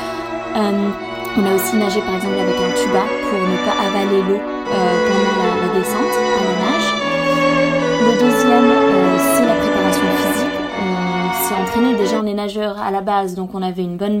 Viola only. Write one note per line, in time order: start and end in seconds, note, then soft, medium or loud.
0.00 1.01 E4 medium
1.00 2.25 F#4 medium
2.26 3.07 B4 loud
3.06 3.47 C#5 medium
3.46 4.26 D5 loud
4.66 5.45 B4 loud
5.44 5.85 A4 medium
5.83 6.60 B4 loud
6.61 7.03 D5 loud
7.01 7.83 C#5 loud
7.82 8.24 B4 loud
8.22 9.05 A4 loud
9.04 9.45 E4 loud
9.44 10.73 D4 loud
10.71 11.58 F#4 medium
11.57 12.03 A#4 loud
12.02 12.22 B4 loud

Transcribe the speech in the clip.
Euh, on a aussi nagé par exemple avec un tuba pour ne pas avaler l'eau euh, pendant la descente à la nage. Le deuxième, euh, c'est la préparation physique. On s'est entraîné, déjà on est nageur à la base, donc on avait une bonne